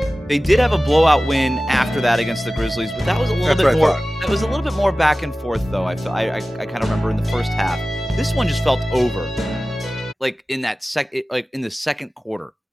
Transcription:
Already playing: fingered electric bass E2, tonewheel organ F#3 A3 C4 D4
0.02 kick, closed hi-hat
0.45 fingered electric bass D2, kick, closed hi-hat
0.49 lead electric guitar D5
0.88 lead electric guitar E5, closed hi-hat
1.30 closed hi-hat
1.35 lead electric guitar A5
1.72 fingered electric bass B1, clean electric guitar D3 A3 C4 F#4, snare, closed hi-hat
1.78 lead electric guitar E5
2.15 closed hi-hat
2.57 kick, snare, closed hi-hat
2.99 fingered electric bass A1, clean electric guitar A2 G3 C#4 E4, tonewheel organ G#3 D4 F4 A#4, kick, closed hi-hat
3.05 lead electric guitar C#5
3.42 tonewheel organ G3 C#4 E4 A4, closed hi-hat
3.85 closed hi-hat
4.27 fingered electric bass C#2, clean electric guitar A2 G3 C#4 E4, snare, closed hi-hat
4.70 closed hi-hat
5.12 closed hi-hat
5.55 fingered electric bass B1, kick, closed hi-hat
5.98 closed hi-hat
6.40 closed hi-hat
6.82 fingered electric bass A1, clean electric guitar A2 G3 C#4 E4, snare, closed hi-hat
7.25 lead electric guitar F#5, closed hi-hat
7.67 lead electric guitar E5, closed hi-hat
8.09 fingered electric bass A1, tonewheel organ G3 C#4 E4 A4, kick, closed hi-hat
8.53 closed hi-hat
8.95 lead electric guitar C#5, closed hi-hat
9.37 fingered electric bass B1, clean electric guitar A2 G3 C#4 E4, snare, closed hi-hat
9.80 lead electric guitar B4, closed hi-hat

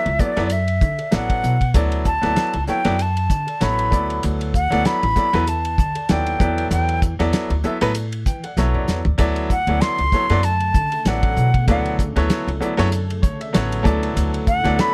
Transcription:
Already playing: flute E5
0.06 upright bass C#2, ride
0.19 grand piano F#3 B3 E4 A4 D5, flute D5, muted upright bass stroke, kick, hi-hat pedal
0.36 upright bass F#2, grand piano F#3 B3 E4 A4 D5, snare, ride
0.50 grand piano A4 D5, flute E5, hi-hat pedal, ride
0.68 ride
0.81 upright bass D3, kick, hi-hat pedal
0.98 grand piano A4 D5, ride
1.11 upright bass A1, grand piano F#3 B3 E4 A4 D5, flute F#5, snare, hi-hat pedal, ride
1.30 kick, ride
1.44 upright bass B2, hi-hat pedal
1.61 kick, ride
1.74 upright bass D2, grand piano F#3 B3 E4 A4 D5, kick, hi-hat pedal, ride
1.92 ride
2.05 flute A5, kick, hi-hat pedal
2.22 upright bass D2, grand piano F#3 B3 E4 A4 D5, snare, ride
2.36 snare, hi-hat pedal, ride
2.53 upright bass C#2, ride
2.67 grand piano F#3 B3 E4 A4 C#5, flute G5, muted upright bass stroke, snare, hi-hat pedal
2.85 upright bass F#2, grand piano F#3 B3 E4 A4 D5, snare, ride
2.99 grand piano E5, flute A5, hi-hat pedal, ride
3.17 ride
3.30 upright bass D3, kick, hi-hat pedal
3.47 grand piano A4 D5, ride
3.60 upright bass A1, grand piano F#3 B3 E4 A4 C#5, flute B5, snare, hi-hat pedal, ride
3.79 ride
3.90 upright bass D2, grand piano F#3 B3 E4 A4 D5, kick, hi-hat pedal
4.10 ride
4.23 upright bass D2, hi-hat pedal, ride
4.41 ride
4.54 flute F#5, kick, hi-hat pedal
4.70 upright bass D2, grand piano F#3 B3 E4 A4 D5, snare, ride
4.85 flute B5, snare, hi-hat pedal, ride
5.03 upright bass A1, ride
5.16 grand piano F#3 B3 E4 A4 D5, muted upright bass stroke, kick, snare, hi-hat pedal
5.33 upright bass E2, grand piano F#3 B3 E4 A4 B4, snare, ride
5.47 grand piano A4 E5, flute A5, hi-hat pedal, ride
5.65 ride
5.78 upright bass D3, kick, hi-hat pedal
5.95 grand piano A4 D5, ride
6.09 upright bass D#2, grand piano F#3 B3 E4 A4 D5, flute G5, snare, hi-hat pedal, ride
6.26 ride
6.40 upright bass E2, grand piano F#3 B3 E4 A4 D5, kick, hi-hat pedal
6.58 ride
6.71 upright bass E2, flute G5, hi-hat pedal, ride
6.89 ride
7.02 kick, hi-hat pedal
7.19 upright bass E2, grand piano F#3 B3 E4 A4 D5, snare, ride
7.33 snare, hi-hat pedal, ride
7.50 upright bass D2, ride
7.64 grand piano F#3 B3 E4 A4 E5, muted upright bass stroke, hi-hat pedal
7.81 upright bass A2, grand piano F#3 B3 E4 A4 B4, ride
7.95 grand piano A4, hi-hat pedal, ride
8.12 ride
8.26 upright bass E3, grand piano G5, kick, hi-hat pedal
8.44 grand piano A4 D5 F#5, ride
8.57 upright bass B1, grand piano F#3 B3 E4 A4 C#5 E5, snare, hi-hat pedal
8.74 upright bass F#2, grand piano D5
8.88 upright bass E2, snare, hi-hat pedal
9.05 upright bass D2, floor tom
9.18 upright bass D2, analog synth pad C#3 D3 A3 A4, grand piano F#3 B3 E4 A4 D5, kick, hi-hat pedal, ride
9.36 ride
9.50 flute F#5, kick, hi-hat pedal
9.67 upright bass D2, grand piano F#3 B3 E4 A4 D5, ride
9.81 flute C6, snare, hi-hat pedal, ride
9.98 upright bass C#2, ride
10.12 grand piano F#3 B3 E4 A4 C#5, muted upright bass stroke, kick, snare, hi-hat pedal
10.29 upright bass F#2, grand piano F#3 B3 E4 A4 D5, snare, ride
10.43 flute A5, hi-hat pedal, ride
10.60 ride
10.74 upright bass D3, kick, hi-hat pedal
10.92 grand piano A4 E5, ride
11.05 upright bass A1, grand piano F#3 B3 E4 A4 D5, flute F#5, snare, hi-hat pedal, ride
11.23 kick, ride
11.37 upright bass B2, hi-hat pedal
11.54 kick, ride
11.68 upright bass D2, grand piano F#3 B3 E4 A4 D5, flute F#5, kick, hi-hat pedal, ride
11.85 ride
11.99 kick, hi-hat pedal
12.16 upright bass D2, grand piano F#3 B3 E4 A4 C#5, snare, ride
12.30 snare, hi-hat pedal, ride
12.47 upright bass C#2, ride
12.60 grand piano F#3 B3 E4 A4 D5, muted upright bass stroke, hi-hat pedal
12.77 upright bass F#2, grand piano F#3 B3 E4 A4 C#5, snare, ride
12.90 grand piano A4 D5, hi-hat pedal, ride
13.10 ride
13.22 upright bass D3, grand piano C#5, kick, hi-hat pedal
13.40 grand piano A4 D5 E5, ride
13.53 upright bass A1, grand piano F#3 B3 E4 A4 C#5 F#5, snare, hi-hat pedal, ride
13.72 ride
13.83 upright bass D2, grand piano F#3 B3 E4 A4 D5 A5, analog synth pad E4, kick, hi-hat pedal
14.03 ride
14.16 upright bass D2, hi-hat pedal, ride
14.34 ride
14.47 flute F#5, kick, hi-hat pedal
14.64 upright bass D2, grand piano F#3 B3 E4 A4 D5, snare, ride
14.79 flute B5, snare, hi-hat pedal, ride

